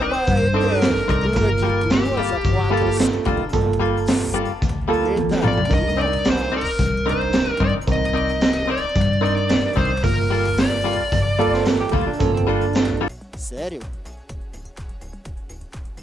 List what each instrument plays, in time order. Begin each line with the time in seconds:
Already playing: fingered electric bass C2, reed electric piano D4 D#4 A#4
0.01 clean electric guitar C4 D#4 A#4 D5, lead electric guitar C5
0.27 fingered electric bass G2, kick, closed hi-hat
0.53 clean electric guitar C4 D#4 A#4 D5, reed electric piano D4 D#4 A4
0.80 lead electric guitar A#4, snare, closed hi-hat
1.08 fingered electric bass C2, clean electric guitar C4 D#4 A#4 D5, lead electric guitar A#4, kick
1.35 fingered electric bass G1, reed electric piano A#3 F4 A#4, lead electric guitar A#4, kick, closed hi-hat
1.63 clean electric guitar G3 A#3 F4 A4
1.90 lead electric guitar G4, snare, closed hi-hat
2.17 clean electric guitar G3 A#3 F4 A4
2.44 fingered electric bass G1, kick, closed hi-hat
2.70 clean electric guitar G3 A#3 F4 A4, reed electric piano A#3 F4 A4
2.99 snare, closed hi-hat
3.26 fingered electric bass D2, clean electric guitar G3 A#3 F4 A4, kick
3.53 fingered electric bass G1, reed electric piano A#3 F4 A4, kick, closed hi-hat
3.80 clean electric guitar G3 A#3 F4 A4
4.08 snare, closed hi-hat
4.34 clean electric guitar G3 A#3 F4 A4
4.62 fingered electric bass D2, kick, closed hi-hat
4.88 clean electric guitar G3 A#3 F4 A4, reed electric piano A#3 F4 A4
5.16 high tom
5.31 snare
5.43 fingered electric bass A#1, clean electric guitar G3 A#3 F4 A4, mid tom
5.48 lead electric guitar D5
5.58 floor tom
5.69 fingered electric bass C2, reed electric piano D4 D#4 A#4, kick, closed hi-hat
5.74 lead electric guitar D#5
5.97 clean electric guitar C4 D#4 A#4 D5
6.02 lead electric guitar D5
6.25 snare, closed hi-hat
6.30 lead electric guitar C5
6.52 clean electric guitar C4 D#4 A#4 D5
6.57 lead electric guitar A#4
6.79 fingered electric bass C2, kick, closed hi-hat
7.06 clean electric guitar C4 D#4 A#4 D5, reed electric piano D4 D#4 A#4
7.10 lead electric guitar C5
7.33 snare, closed hi-hat
7.52 lead electric guitar A#4
7.60 fingered electric bass G2, clean electric guitar C4 D#4 A#4 D5, lead electric guitar D5, kick
7.87 fingered electric bass C2, reed electric piano C4 D#4 A#4, kick, closed hi-hat
7.92 lead electric guitar D#5
8.13 clean electric guitar C4 D#4 A#4 D5
8.41 snare, closed hi-hat
8.67 clean electric guitar C4 D#4 A#4 D5, lead electric guitar D5
8.95 fingered electric bass G2, kick, closed hi-hat
9.21 clean electric guitar C4 D#4 A#4 D5, reed electric piano D4 D#4 A#4
9.50 snare, closed hi-hat
9.76 fingered electric bass C2, clean electric guitar C4 D#4 A#4 D5, lead electric guitar C5, kick
10.04 fingered electric bass G1, reed electric piano A#3 F4 A#4, lead electric guitar A#4, kick, closed hi-hat
10.30 clean electric guitar G3 A#3 F4 A4
10.58 lead electric guitar D5, snare, closed hi-hat
10.84 clean electric guitar G3 A#3 F4 A4
11.12 fingered electric bass G1, kick, closed hi-hat
11.39 clean electric guitar G3 A#3 F4 A4 D5, reed electric piano A#3 F4 A4
11.54 clean electric guitar C5, snare
11.66 clean electric guitar A#4, snare, closed hi-hat
11.81 clean electric guitar G4
11.92 fingered electric bass D2, clean electric guitar G3 A#3 F4 A4, kick
12.07 clean electric guitar D4
12.19 fingered electric bass G1, reed electric piano A#3 F4 A4, clean electric guitar C#4, kick, closed hi-hat
12.34 clean electric guitar C4
12.47 clean electric guitar G3 A#3 D4 F4 A4
12.75 snare, closed hi-hat
13.01 clean electric guitar G3 A#3 F4 A4